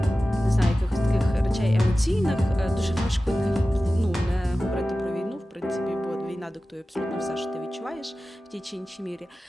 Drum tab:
HH |x-o-x-o-x-o-x-o-|x-o-x-o-x-o-x-o-|----------------|----------------|
SH |xxxxxxxxxxxxxxxx|xxxxxxxxxxxxxxxx|----------------|----------------|
CP |----x-------x---|----x-------x---|----------------|----------------|
SD |----o-------o---|----o-------o---|----------------|----------------|
BD |o---o---o---o---|o---o---o---o---|----------------|----------------|